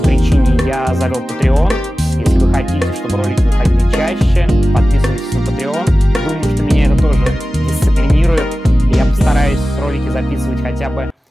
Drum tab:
CC |----------------|----------------|----------------|----------------|
HH |xxxxxxxxxxxxxxox|xxxxxxxxxxxxxxxx|xxxxxxxxxxxxxxxx|xxxxxxxxxxxxxxxx|
SD |----r-------r---|----r-------r---|----r-------r---|----r-------r---|
BD |o-o-------o-----|o-------o-o---o-|o-o-------o-----|o-o-----o-o---o-|

CC |--x-------------|
HH |----------------|
SD |o---------------|
BD |o-o-------------|